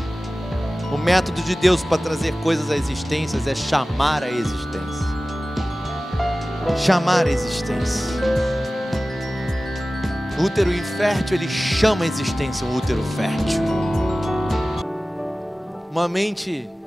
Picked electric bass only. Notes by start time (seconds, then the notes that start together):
Already playing: A1
0.52 A1
1.08 E2
1.36 A1
1.64 E2
2.21 A2
2.77 E2
3.33 A2
3.61 D2
3.89 D2
4.45 D2
5.00 D2
5.57 A1
5.85 D2
6.12 A1
6.69 D3
7.25 A1
7.81 A1
8.08 B1
8.36 C2
8.93 C2
9.48 C2
10.03 G2
10.31 C2
10.60 G2
11.15 C3
11.71 G2
12.27 D2
12.54 G1
12.83 G1
13.39 G1
13.95 G1
14.50 D2
14.78 G1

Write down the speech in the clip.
O método de Deus para trazer coisas à existência é chamar a existência. Chamar a existência. O útero infértil, ele chama a existência um útero fértil. Uma mente